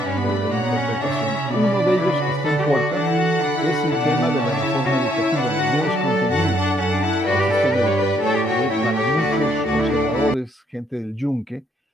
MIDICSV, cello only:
0, 0, Header, 1, 2, 480
1, 0, Start_track
1, 0, Tempo, 480384
1, 532, Time_signature, 4, 2, 24, 8
1, 10332, End_track
2, 0, Start_track
2, 0, Title_t, "Cello"
2, 0, Program_c, 0, 42
2, 44, Note_on_c, 0, 61, 59
2, 167, Note_on_c, 0, 59, 53
2, 182, Note_off_c, 0, 61, 0
2, 275, Note_on_c, 0, 57, 57
2, 290, Note_off_c, 0, 59, 0
2, 501, Note_off_c, 0, 57, 0
2, 507, Note_on_c, 0, 58, 64
2, 560, Note_off_c, 0, 58, 0
2, 648, Note_on_c, 0, 59, 63
2, 759, Note_on_c, 0, 61, 72
2, 774, Note_off_c, 0, 59, 0
2, 1005, Note_on_c, 0, 62, 66
2, 1020, Note_off_c, 0, 61, 0
2, 1248, Note_off_c, 0, 62, 0
2, 1254, Note_on_c, 0, 61, 58
2, 1493, Note_on_c, 0, 59, 63
2, 1508, Note_off_c, 0, 61, 0
2, 1629, Note_on_c, 0, 61, 52
2, 1644, Note_off_c, 0, 59, 0
2, 1730, Note_on_c, 0, 62, 60
2, 1745, Note_off_c, 0, 61, 0
2, 1979, Note_on_c, 0, 64, 56
2, 1994, Note_off_c, 0, 62, 0
2, 2095, Note_on_c, 0, 62, 56
2, 2110, Note_off_c, 0, 64, 0
2, 2205, Note_off_c, 0, 62, 0
2, 2211, Note_on_c, 0, 66, 57
2, 2291, Note_off_c, 0, 66, 0
2, 2448, Note_on_c, 0, 69, 77
2, 2574, Note_off_c, 0, 69, 0
2, 2586, Note_on_c, 0, 67, 64
2, 2634, Note_off_c, 0, 67, 0
2, 2691, Note_on_c, 0, 66, 72
2, 2927, Note_off_c, 0, 66, 0
2, 2933, Note_on_c, 0, 62, 65
2, 3066, Note_on_c, 0, 64, 60
2, 3081, Note_off_c, 0, 62, 0
2, 3179, Note_on_c, 0, 66, 62
2, 3194, Note_off_c, 0, 64, 0
2, 3412, Note_on_c, 0, 62, 72
2, 3427, Note_off_c, 0, 66, 0
2, 3540, Note_off_c, 0, 62, 0
2, 3562, Note_on_c, 0, 64, 60
2, 3651, Note_off_c, 0, 64, 0
2, 3657, Note_on_c, 0, 66, 66
2, 3737, Note_off_c, 0, 66, 0
2, 3904, Note_on_c, 0, 64, 59
2, 3953, Note_off_c, 0, 64, 0
2, 4025, Note_on_c, 0, 62, 60
2, 4137, Note_on_c, 0, 59, 54
2, 4152, Note_off_c, 0, 62, 0
2, 4382, Note_on_c, 0, 61, 58
2, 4397, Note_off_c, 0, 59, 0
2, 4503, Note_off_c, 0, 61, 0
2, 4509, Note_on_c, 0, 62, 62
2, 4606, Note_off_c, 0, 62, 0
2, 4612, Note_on_c, 0, 64, 68
2, 4692, Note_off_c, 0, 64, 0
2, 4846, Note_on_c, 0, 66, 70
2, 4926, Note_off_c, 0, 66, 0
2, 5107, Note_on_c, 0, 64, 67
2, 5347, Note_on_c, 0, 62, 70
2, 5362, Note_off_c, 0, 64, 0
2, 5466, Note_off_c, 0, 62, 0
2, 5480, Note_on_c, 0, 64, 58
2, 5580, Note_on_c, 0, 66, 66
2, 5595, Note_off_c, 0, 64, 0
2, 5822, Note_off_c, 0, 66, 0
2, 5830, Note_on_c, 0, 67, 65
2, 5945, Note_off_c, 0, 67, 0
2, 5966, Note_on_c, 0, 66, 61
2, 6060, Note_off_c, 0, 66, 0
2, 6066, Note_on_c, 0, 69, 69
2, 6300, Note_off_c, 0, 69, 0
2, 6307, Note_on_c, 0, 66, 68
2, 6422, Note_off_c, 0, 66, 0
2, 6434, Note_on_c, 0, 64, 64
2, 6479, Note_off_c, 0, 64, 0
2, 6548, Note_on_c, 0, 62, 73
2, 6778, Note_on_c, 0, 61, 77
2, 6793, Note_off_c, 0, 62, 0
2, 6900, Note_off_c, 0, 61, 0
2, 6905, Note_on_c, 0, 62, 65
2, 7024, Note_on_c, 0, 64, 73
2, 7039, Note_off_c, 0, 62, 0
2, 7257, Note_on_c, 0, 66, 87
2, 7272, Note_off_c, 0, 64, 0
2, 7387, Note_on_c, 0, 67, 74
2, 7402, Note_off_c, 0, 66, 0
2, 7497, Note_on_c, 0, 69, 74
2, 7511, Note_off_c, 0, 67, 0
2, 7727, Note_on_c, 0, 71, 72
2, 7742, Note_off_c, 0, 69, 0
2, 7859, Note_on_c, 0, 73, 68
2, 7874, Note_off_c, 0, 71, 0
2, 7972, Note_on_c, 0, 71, 69
2, 7987, Note_off_c, 0, 73, 0
2, 8198, Note_off_c, 0, 71, 0
2, 8204, Note_on_c, 0, 69, 86
2, 8343, Note_on_c, 0, 67, 70
2, 8358, Note_off_c, 0, 69, 0
2, 8447, Note_off_c, 0, 67, 0
2, 8453, Note_on_c, 0, 66, 76
2, 8687, Note_off_c, 0, 66, 0
2, 8693, Note_on_c, 0, 64, 81
2, 8742, Note_off_c, 0, 64, 0
2, 8818, Note_on_c, 0, 66, 72
2, 8934, Note_off_c, 0, 66, 0
2, 8942, Note_on_c, 0, 67, 74
2, 9173, Note_on_c, 0, 66, 81
2, 9188, Note_off_c, 0, 67, 0
2, 9310, Note_on_c, 0, 64, 68
2, 9325, Note_off_c, 0, 66, 0
2, 9421, Note_on_c, 0, 62, 64
2, 9436, Note_off_c, 0, 64, 0
2, 9650, Note_off_c, 0, 62, 0
2, 9656, Note_on_c, 0, 66, 73
2, 9786, Note_on_c, 0, 64, 66
2, 9801, Note_off_c, 0, 66, 0
2, 9889, Note_on_c, 0, 62, 66
2, 9904, Note_off_c, 0, 64, 0
2, 10129, Note_on_c, 0, 64, 72
2, 10144, Note_off_c, 0, 62, 0
2, 10268, Note_on_c, 0, 62, 58
2, 10283, Note_off_c, 0, 64, 0
2, 10332, Note_off_c, 0, 62, 0
2, 10332, End_track
0, 0, End_of_file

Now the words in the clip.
eh, e interpretación. Uno de ellos que está en puerta es el tema de la reforma educativa, los nuevos contenidos al sistema educativo, que para muchos conservadores, gente del yunque,